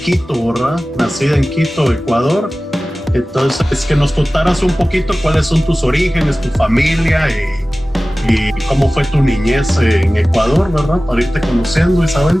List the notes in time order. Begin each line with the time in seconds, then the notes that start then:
Already playing: E4 B4
0.12 E1 D5, kick, closed hi-hat
0.34 closed hi-hat
0.56 closed hi-hat
0.78 closed hi-hat
0.99 snare, closed hi-hat
1.21 closed hi-hat
1.33 kick
1.43 closed hi-hat
1.65 open hi-hat
1.86 E1, kick, closed hi-hat
2.08 closed hi-hat
2.30 closed hi-hat
2.51 closed hi-hat
2.73 B1, snare, closed hi-hat
2.95 closed hi-hat
3.07 kick
3.39 clap
3.51 clap
3.60 E1 E4 B4 E5, kick, crash
3.82 closed hi-hat
4.25 closed hi-hat
4.47 E1, snare
4.69 cross-stick, closed hi-hat
4.81 kick
5.12 open hi-hat
5.34 E1, kick
5.56 closed hi-hat
5.99 closed hi-hat
6.21 E1, snare
6.43 closed hi-hat
6.55 kick
6.77 kick
6.86 open hi-hat
6.98 cross-stick
7.08 E1 G5, kick
7.30 closed hi-hat
7.73 closed hi-hat
7.95 E1, snare
8.17 cross-stick, closed hi-hat
8.29 kick
8.60 open hi-hat
8.82 E1, kick
9.04 closed hi-hat
9.47 closed hi-hat
9.69 E2, snare
9.91 closed hi-hat
10.03 kick
10.25 kick
10.34 E1, open hi-hat
10.46 cross-stick
10.56 E1 E5, kick
10.78 closed hi-hat
11.21 closed hi-hat
11.43 E1, snare
11.65 cross-stick, closed hi-hat
11.77 kick
12.08 open hi-hat
12.30 E1, kick